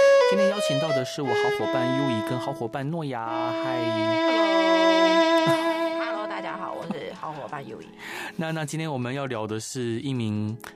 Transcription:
0, 0, Header, 1, 2, 480
1, 0, Start_track
1, 0, Key_signature, 4, "major"
1, 0, Tempo, 673401
1, 630, Time_signature, 3, 2, 24, 8
1, 630, Tempo, 738916
1, 1110, Tempo, 794702
1, 1590, Tempo, 865801
1, 5186, End_track
2, 0, Start_track
2, 0, Title_t, "Violin"
2, 0, Program_c, 0, 40
2, 0, Note_on_c, 0, 73, 90
2, 138, Note_off_c, 0, 73, 0
2, 144, Note_on_c, 0, 71, 83
2, 261, Note_off_c, 0, 71, 0
2, 267, Note_on_c, 0, 73, 70
2, 381, Note_on_c, 0, 75, 69
2, 382, Note_off_c, 0, 73, 0
2, 625, Note_off_c, 0, 75, 0
2, 631, Note_on_c, 0, 76, 67
2, 683, Note_off_c, 0, 76, 0
2, 868, Note_on_c, 0, 68, 63
2, 1106, Note_off_c, 0, 68, 0
2, 1114, Note_on_c, 0, 64, 59
2, 1583, Note_off_c, 0, 64, 0
2, 2070, Note_on_c, 0, 64, 89
2, 4001, Note_off_c, 0, 64, 0
2, 5186, End_track
0, 0, End_of_file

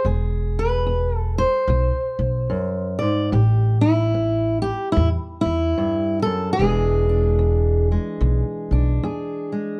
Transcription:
0, 0, Header, 1, 3, 480
1, 0, Start_track
1, 0, Tempo, 815217
1, 31, Time_signature, 4, 2, 24, 8
1, 5765, End_track
2, 0, Start_track
2, 0, Title_t, "Steel-string acoustic guitar"
2, 0, Program_c, 0, 25
2, 32, Note_on_c, 0, 40, 65
2, 34, Note_on_c, 0, 68, 44
2, 347, Note_on_c, 0, 71, 85
2, 477, Note_off_c, 0, 40, 0
2, 509, Note_on_c, 0, 40, 66
2, 688, Note_off_c, 0, 71, 0
2, 688, Note_on_c, 0, 69, 85
2, 812, Note_off_c, 0, 69, 0
2, 814, Note_on_c, 0, 72, 90
2, 957, Note_off_c, 0, 40, 0
2, 999, Note_on_c, 0, 40, 75
2, 1442, Note_off_c, 0, 40, 0
2, 1470, Note_on_c, 0, 42, 64
2, 1756, Note_off_c, 0, 72, 0
2, 1758, Note_on_c, 0, 74, 91
2, 1766, Note_off_c, 0, 42, 0
2, 1777, Note_on_c, 0, 44, 64
2, 1940, Note_off_c, 0, 68, 0
2, 1955, Note_off_c, 0, 74, 0
2, 1955, Note_on_c, 0, 45, 69
2, 1962, Note_on_c, 0, 67, 47
2, 1964, Note_off_c, 0, 44, 0
2, 2243, Note_off_c, 0, 67, 0
2, 2245, Note_on_c, 0, 64, 89
2, 2401, Note_off_c, 0, 45, 0
2, 2440, Note_on_c, 0, 45, 66
2, 2717, Note_off_c, 0, 64, 0
2, 2719, Note_on_c, 0, 67, 88
2, 2883, Note_off_c, 0, 45, 0
2, 2895, Note_off_c, 0, 67, 0
2, 2897, Note_on_c, 0, 64, 95
2, 2924, Note_on_c, 0, 45, 67
2, 2992, Note_off_c, 0, 64, 0
2, 3186, Note_on_c, 0, 64, 88
2, 3365, Note_off_c, 0, 45, 0
2, 3401, Note_on_c, 0, 43, 61
2, 3662, Note_off_c, 0, 64, 0
2, 3665, Note_on_c, 0, 69, 98
2, 3682, Note_off_c, 0, 43, 0
2, 3684, Note_on_c, 0, 42, 58
2, 3842, Note_off_c, 0, 69, 0
2, 3844, Note_on_c, 0, 68, 102
2, 3877, Note_off_c, 0, 42, 0
2, 3890, Note_on_c, 0, 40, 70
2, 3892, Note_on_c, 0, 52, 48
2, 3895, Note_on_c, 0, 56, 45
2, 3898, Note_on_c, 0, 62, 46
2, 4169, Note_off_c, 0, 62, 0
2, 4176, Note_on_c, 0, 62, 46
2, 4327, Note_off_c, 0, 40, 0
2, 4350, Note_on_c, 0, 40, 60
2, 4654, Note_off_c, 0, 56, 0
2, 4661, Note_on_c, 0, 56, 42
2, 4795, Note_off_c, 0, 40, 0
2, 4836, Note_on_c, 0, 40, 63
2, 5130, Note_off_c, 0, 62, 0
2, 5136, Note_on_c, 0, 62, 47
2, 5277, Note_off_c, 0, 40, 0
2, 5316, Note_off_c, 0, 68, 0
2, 5319, Note_on_c, 0, 40, 75
2, 5325, Note_on_c, 0, 68, 46
2, 5600, Note_off_c, 0, 56, 0
2, 5607, Note_on_c, 0, 56, 44
2, 5759, Note_off_c, 0, 40, 0
2, 5765, Note_off_c, 0, 52, 0
2, 5765, Note_off_c, 0, 56, 0
2, 5765, Note_off_c, 0, 62, 0
2, 5765, Note_off_c, 0, 68, 0
2, 5765, End_track
3, 0, Start_track
3, 0, Title_t, "Upright bass"
3, 0, Program_c, 1, 32
3, 28, Note_on_c, 1, 28, 78
3, 842, Note_off_c, 1, 28, 0
3, 987, Note_on_c, 1, 35, 86
3, 1114, Note_off_c, 1, 35, 0
3, 1289, Note_on_c, 1, 35, 82
3, 1449, Note_off_c, 1, 35, 0
3, 1959, Note_on_c, 1, 33, 89
3, 2767, Note_off_c, 1, 33, 0
3, 2924, Note_on_c, 1, 40, 85
3, 3045, Note_off_c, 1, 40, 0
3, 3212, Note_on_c, 1, 40, 76
3, 3371, Note_off_c, 1, 40, 0
3, 3881, Note_on_c, 1, 28, 89
3, 4685, Note_off_c, 1, 28, 0
3, 4832, Note_on_c, 1, 35, 84
3, 4956, Note_off_c, 1, 35, 0
3, 5128, Note_on_c, 1, 35, 78
3, 5286, Note_off_c, 1, 35, 0
3, 5765, End_track
0, 0, End_of_file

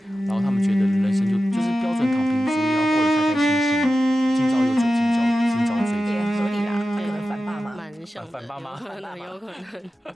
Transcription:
0, 0, Header, 1, 2, 480
1, 0, Start_track
1, 0, Key_signature, -3, "minor"
1, 0, Tempo, 500000
1, 7830, End_track
2, 0, Start_track
2, 0, Title_t, "Cello"
2, 0, Program_c, 0, 42
2, 28, Note_on_c, 0, 55, 39
2, 1438, Note_off_c, 0, 55, 0
2, 1475, Note_on_c, 0, 58, 37
2, 1925, Note_off_c, 0, 58, 0
2, 1932, Note_on_c, 0, 60, 37
2, 2363, Note_on_c, 0, 63, 43
2, 2367, Note_off_c, 0, 60, 0
2, 3224, Note_on_c, 0, 62, 46
2, 3230, Note_off_c, 0, 63, 0
2, 3665, Note_off_c, 0, 62, 0
2, 3676, Note_on_c, 0, 60, 51
2, 4578, Note_on_c, 0, 58, 51
2, 4584, Note_off_c, 0, 60, 0
2, 5536, Note_off_c, 0, 58, 0
2, 5545, Note_on_c, 0, 56, 50
2, 7265, Note_off_c, 0, 56, 0
2, 7830, End_track
0, 0, End_of_file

